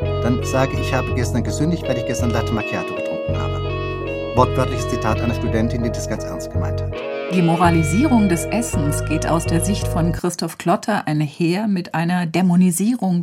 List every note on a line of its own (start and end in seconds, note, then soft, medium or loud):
0.00 0.70 F#1 medium
0.00 4.33 A#3 medium
0.00 4.33 D#4 medium
0.00 4.33 E4 medium
0.00 0.28 E4 medium
0.00 4.33 G#4 medium
0.00 0.29 G#4 soft
0.00 0.29 A#4 medium
0.00 0.29 D#5 medium
0.05 0.39 G#4 medium
0.38 0.65 E4 soft
0.38 0.65 G#4 soft
0.38 0.65 A#4 soft
0.38 0.66 C#5 medium
0.42 0.75 F#4 medium
0.73 1.07 F#1 medium
0.73 1.01 E4 soft
0.73 1.11 F#4 medium
0.73 1.01 G#4 soft
0.73 1.01 A#4 soft
0.73 1.01 D#5 medium
1.10 2.15 F#1 medium
1.10 1.37 E4 soft
1.10 1.38 G#4 soft
1.10 1.38 A#4 soft
1.10 1.38 D#5 medium
1.46 1.73 E4 medium
1.46 1.74 G#4 medium
1.46 1.74 A#4 medium
1.46 1.74 D#5 medium
1.82 2.10 E4 soft
1.82 2.10 G#4 soft
1.82 2.10 A#4 soft
1.82 2.20 C#5 medium
1.82 2.10 D#5 medium
2.19 2.53 F#1 medium
2.19 2.46 E4 soft
2.19 2.46 G#4 soft
2.19 2.47 A#4 soft
2.19 2.47 D#5 medium
2.24 2.57 G#4 medium
2.54 2.82 E4 soft
2.54 2.82 G#4 soft
2.54 2.83 A#4 soft
2.54 2.83 D#5 medium
2.60 2.93 F#4 medium
2.92 3.19 E4 soft
2.92 3.19 G#4 soft
2.92 3.19 A#4 soft
2.92 3.20 D#5 soft
2.97 3.30 C#5 medium
3.28 4.33 F#1 medium
3.28 3.55 E4 soft
3.28 3.56 G#4 soft
3.28 3.56 A#4 soft
3.28 3.56 D#5 medium
3.34 3.67 G#4 medium
3.64 3.92 E4 soft
3.64 3.92 G#4 soft
3.64 3.92 A#4 soft
3.64 3.92 D#5 medium
3.69 4.02 F#4 medium
4.00 4.28 E4 soft
4.00 4.28 G#4 soft
4.00 4.28 A#4 soft
4.00 4.28 C#5 soft
4.07 4.40 C#5 medium
4.36 5.06 F#1 medium
4.36 8.68 A#3 medium
4.36 8.69 E4 medium
4.36 4.65 E4 medium
4.36 4.65 G#4 medium
4.36 4.65 A#4 medium
4.36 8.69 D#5 medium
4.36 4.65 D#5 medium
4.36 8.69 G#5 medium
4.43 4.76 G#4 medium
4.73 5.01 E4 soft
4.73 5.01 G#4 soft
4.73 5.01 A#4 soft
4.73 5.01 D#5 medium
4.79 5.12 F#4 medium
5.10 5.44 F#1 medium
5.10 5.37 E4 soft
5.10 5.37 G#4 soft
5.10 5.37 A#4 soft
5.10 5.37 D#5 soft
5.16 5.48 E4 medium
5.45 6.51 F#1 medium
5.45 5.73 E4 soft
5.45 5.73 G#4 soft
5.45 5.73 A#4 soft
5.45 5.74 D#5 soft
5.81 6.09 E4 medium
5.81 6.10 G#4 medium
5.81 6.09 A#4 medium
5.81 6.10 D#5 medium
6.17 6.46 E4 medium
6.17 6.46 G#4 medium
6.17 6.46 A#4 soft
6.17 6.46 D#5 medium
6.54 6.89 F#1 medium
6.54 6.82 E4 medium
6.54 6.82 G#4 medium
6.54 6.83 A#4 medium
6.54 6.83 D#5 medium
6.91 7.19 E4 soft
6.91 7.19 G#4 soft
6.91 7.19 A#4 soft
6.91 7.19 D#5 medium
6.95 7.30 G#4 medium
6.95 7.29 C#5 medium
7.28 7.55 E4 soft
7.28 7.55 G#4 soft
7.28 7.56 A#4 soft
7.28 7.56 D#5 soft
7.32 7.64 E4 medium
7.32 7.66 A4 medium
7.63 8.69 F#1 medium
7.63 7.91 E4 soft
7.63 7.91 G#4 soft
7.63 7.91 A#4 soft
7.63 7.92 E5 soft
7.69 9.80 A#4 medium
8.00 8.28 E4 soft
8.00 8.28 G#4 soft
8.00 8.28 A#4 soft
8.00 8.28 D#5 soft
8.36 8.64 E4 soft
8.36 8.64 G#4 soft
8.36 8.64 A#4 soft
8.36 8.65 D#5 soft
8.73 9.42 G#1 medium
8.73 10.19 B3 medium
8.73 9.00 F#4 medium
8.73 10.19 F#4 medium
8.73 9.00 A#4 medium
8.73 9.01 B4 medium
8.73 9.01 D#5 medium
8.73 10.19 A#5 medium
9.10 9.37 F#4 medium
9.10 9.37 A#4 soft
9.10 9.37 B4 soft
9.10 9.37 D#5 medium
9.45 9.79 G#1 medium
9.45 9.73 F#4 medium
9.45 9.73 A#4 medium
9.45 9.73 B4 soft
9.45 9.73 D#5 medium
9.82 10.19 G#1 medium
9.82 10.09 F#4 medium
9.82 10.09 A#4 medium
9.82 10.09 B4 medium
9.82 10.10 D#5 medium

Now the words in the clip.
dann sage ich, habe gestern gesündigt, weil ich gestern Latte Macchiato getrunken habe. Wortwörtliches Zitat einer Studentin, die das ganz ernst gemeint hat. Die Moralisierung des Essens geht aus der Sicht von Christoph Klotter einher mit einer Dämonisierung